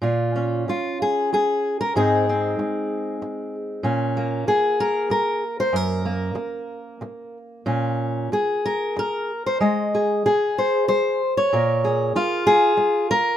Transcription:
0.02 0.68 A#2 medium
0.02 0.68 F4 soft
0.36 1.92 C#4 soft
0.68 1.01 F4 medium
0.68 muted steel-string acoustic guitar stroke medium
1.02 1.32 G#4 medium
1.32 1.80 G#4 medium
1.32 muted steel-string acoustic guitar stroke medium
1.81 1.96 A#4 medium
1.95 2.58 G#2 medium
1.95 3.82 G#3 soft
1.95 2.28 C4 soft
1.95 3.82 D#4 soft
1.95 3.55 G#4 medium
2.29 3.82 C4 soft
2.59 muted steel-string acoustic guitar stroke medium
3.22 muted steel-string acoustic guitar stroke medium
3.83 4.46 A#2 medium
3.83 4.48 C#4 soft
4.17 6.05 A#3 soft
4.47 5.43 G#4 medium
4.47 muted steel-string acoustic guitar stroke medium
4.80 5.10 A#4 medium
5.10 5.59 A#4 medium
5.10 muted steel-string acoustic guitar stroke medium
5.60 5.76 C5 medium
5.73 6.34 F#2 medium
5.73 7.37 A#4 medium
6.05 9.63 A#3 soft
6.35 muted steel-string acoustic guitar stroke medium
7.01 muted steel-string acoustic guitar stroke medium
7.66 8.31 A#2 medium
7.66 8.33 C#4 soft
8.32 9.31 G#4 medium
8.32 muted steel-string acoustic guitar stroke medium
8.65 8.98 A#4 medium
8.96 9.46 A#4 medium
8.96 muted steel-string acoustic guitar stroke soft
9.46 9.61 C5 medium
9.60 10.26 G#3 medium
9.60 10.57 D#5 soft
9.95 10.26 G#4 soft
10.26 11.21 G#4 medium
10.26 muted steel-string acoustic guitar stroke medium
10.58 10.87 C5 medium
10.88 11.36 C5 medium
10.88 muted steel-string acoustic guitar stroke medium
11.37 12.16 C#5 medium
11.53 12.15 A#2 medium
11.53 12.46 A#4 soft
11.84 12.47 G#4 soft
12.15 13.10 F4 medium
12.15 muted steel-string acoustic guitar stroke medium
12.47 13.09 G#4 medium
12.77 muted steel-string acoustic guitar stroke medium
13.11 13.37 A#4 medium

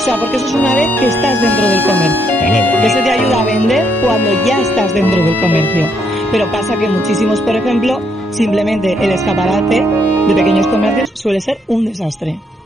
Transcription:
0.00 0.49 C2 soft
0.00 0.56 C3 soft
0.00 0.55 G#3 soft
0.00 0.11 D#4 soft
0.00 0.57 G#4 medium
0.00 0.36 D#5 soft
0.00 0.53 D#5 medium
0.11 0.54 D#4 soft
0.54 3.15 A#2 medium
0.54 1.41 F#4 medium
0.54 0.99 A#5 medium
0.97 1.67 A#3 soft
0.97 2.30 G#5 medium
1.41 2.11 C#4 soft
1.41 1.87 F4 medium
1.85 2.31 D#4 medium
1.85 2.55 F#4 soft
2.28 2.75 C#4 soft
2.28 3.00 C#5 soft
2.28 3.19 F5 medium
2.73 3.18 F#4 soft
2.73 3.20 G#4 medium
3.18 4.99 A2 medium
3.18 4.13 F#4 medium
3.18 3.66 D#5 medium
3.64 4.37 A3 soft
3.64 5.02 C#5 medium
4.10 4.84 C#4 soft
4.10 5.04 F4 medium
4.57 5.03 F#4 soft
5.02 5.96 A2 soft
5.02 5.52 E4 soft
5.02 5.97 E5 medium
5.51 6.00 G4 soft
5.51 5.95 G4 soft
5.51 5.95 C#5 soft
5.98 7.92 G#2 soft
5.98 6.88 F4 soft
5.98 8.42 G#4 medium
6.48 7.28 G#3 soft
6.97 7.76 C#4 soft
6.97 7.48 D#4 soft
7.46 7.95 C#4 soft
7.46 7.96 F4 soft
7.95 8.93 G#2 soft
7.95 8.98 G#3 medium
8.47 8.93 D#4 soft
8.47 8.93 D#5 soft
8.97 11.05 C#2 soft
8.97 9.46 F4 medium
9.22 9.59 G#2 soft
9.44 9.83 G#3 soft
9.44 10.85 D#4 medium
9.70 10.07 F4 soft
9.91 10.40 A#4 medium
9.91 10.30 C#5 soft
10.16 10.54 G#4 soft
10.39 10.89 C5 soft
10.39 10.77 F5 soft
10.63 11.01 C#6 soft
10.86 11.05 C#4 medium
10.86 11.05 A#4 medium
10.86 11.05 F5 soft

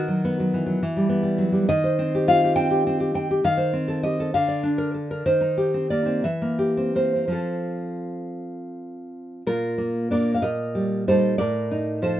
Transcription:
0.00 0.78 D#3 medium
0.00 1.23 F#4 medium
0.08 0.39 F#3 medium
0.25 0.82 B3 medium
0.40 0.65 F#3 soft
0.54 0.81 E3 soft
0.66 0.81 F#3 soft
0.83 1.65 E3 medium
0.97 1.22 G3 medium
1.09 1.66 B3 medium
1.23 1.51 G3 soft
1.38 1.66 F#3 soft
1.52 1.66 G3 soft
1.69 3.40 D#3 medium
1.69 2.24 D#5 loud
1.84 2.70 C5 medium
1.99 2.55 C4 medium
2.15 2.43 G4 medium
2.28 3.14 F4 soft
2.28 2.55 F5 medium
2.44 2.69 G4 soft
2.56 2.86 C4 medium
2.56 3.11 G5 medium
2.71 2.99 G4 soft
2.87 3.13 C4 medium
3.00 3.30 G4 medium
3.14 3.43 C4 soft
3.14 3.42 G5 medium
3.31 3.44 G4 medium
3.44 4.32 D#3 medium
3.44 4.02 F5 medium
3.58 4.34 C5 medium
3.73 4.34 C4 medium
3.88 4.04 A4 soft
4.03 4.19 G4 soft
4.03 4.33 D#5 medium
4.20 4.34 A4 soft
4.34 5.22 D3 medium
4.34 5.21 F5 medium
4.48 5.24 D5 medium
4.63 5.24 D4 soft
4.78 4.94 A#4 medium
4.94 5.10 A4 soft
5.11 5.25 A#4 soft
5.26 6.21 D#3 medium
5.26 5.88 C5 medium
5.41 6.05 D#4 soft
5.58 6.24 G4 soft
5.74 5.91 C4 soft
5.90 6.24 A#3 soft
5.90 6.22 D5 medium
6.06 6.23 C4 soft
6.24 7.26 E3 medium
6.24 6.90 E5 medium
6.42 6.94 A#3 soft
6.59 7.29 G4 soft
6.77 7.14 C4 soft
6.95 7.27 A#3 soft
6.95 7.29 C5 medium
7.16 7.28 C4 soft
7.28 9.41 F3 soft
7.28 9.42 C4 soft
7.28 9.43 F4 soft
7.32 9.08 A4 medium
9.47 10.40 A#2 medium
9.47 10.08 F4 medium
9.47 10.09 A#4 medium
9.78 10.11 A#3 medium
10.11 10.40 A#3 soft
10.11 10.39 D4 soft
10.11 10.35 A#4 medium
10.11 10.34 D5 medium
10.34 10.42 F5 medium
10.42 11.35 A#2 medium
10.42 11.03 A#4 medium
10.42 11.03 D#5 medium
10.75 11.07 G3 soft
11.08 11.36 G3 soft
11.08 11.36 D#4 soft
11.08 11.38 A4 medium
11.08 11.38 C5 medium
11.38 12.20 A2 medium
11.38 11.99 A#4 medium
11.38 12.00 D5 medium
11.71 12.20 D#4 medium
12.02 12.20 F3 medium
12.02 12.20 A4 medium
12.02 12.20 C5 medium

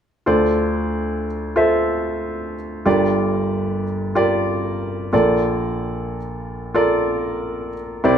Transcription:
0.26 2.82 D2 medium
0.26 2.82 D3 medium
0.26 1.25 F4 medium
0.26 1.25 A4 medium
0.26 1.25 C5 medium
0.26 1.25 D5 medium
1.56 2.54 F4 medium
1.56 2.55 A4 medium
1.56 2.55 C5 medium
1.56 2.55 E5 medium
2.85 5.09 G1 medium
2.85 5.09 G2 medium
2.85 3.84 F4 medium
2.85 3.84 G4 medium
2.85 3.84 A#4 medium
2.85 3.85 D5 medium
4.15 5.11 F4 medium
4.15 5.13 G4 medium
4.15 5.12 A#4 medium
4.15 5.12 D5 medium
5.13 7.68 A#1 medium
5.13 7.68 A#2 medium
5.13 6.16 F4 medium
5.13 6.17 A4 medium
5.13 6.17 A#4 medium
5.13 6.17 D5 medium
6.74 7.73 F4 medium
6.74 7.73 A4 medium
6.74 7.73 A#4 medium
6.74 7.73 D5 medium
8.04 8.18 C2 medium
8.04 8.18 C3 medium
8.04 8.18 E4 medium
8.04 8.18 G4 medium
8.04 8.18 C5 medium
8.04 8.18 D5 medium

